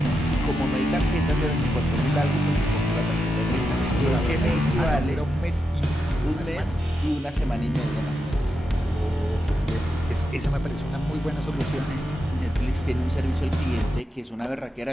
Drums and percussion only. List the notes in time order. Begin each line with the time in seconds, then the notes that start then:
0.04 snare, open hi-hat
0.33 kick
1.00 kick, open hi-hat
1.30 kick
1.97 snare, open hi-hat
2.55 kick
2.94 snare
3.52 mid tom
3.71 mid tom
3.90 mid tom
4.48 floor tom
4.68 snare
4.86 kick, open hi-hat
5.82 snare, open hi-hat
6.11 kick
6.78 open hi-hat
7.37 kick
7.74 snare, open hi-hat
8.33 kick
8.71 kick, open hi-hat
9.48 kick
9.67 snare, open hi-hat
10.44 kick
10.63 open hi-hat
11.59 snare, open hi-hat
12.56 kick, open hi-hat
13.51 snare, open hi-hat
13.81 kick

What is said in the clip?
Y como no hay tarjetas de 24 mil algo, pues yo compro la tarjeta de 30 mil. Lo que me. Ah, no, equivale un mes y, y un una mes semana. y una semana y media más o menos. Oh, qué bien. Es- esa me parece una muy buena solución. Netflix tiene un servicio al cliente que es una berraquera.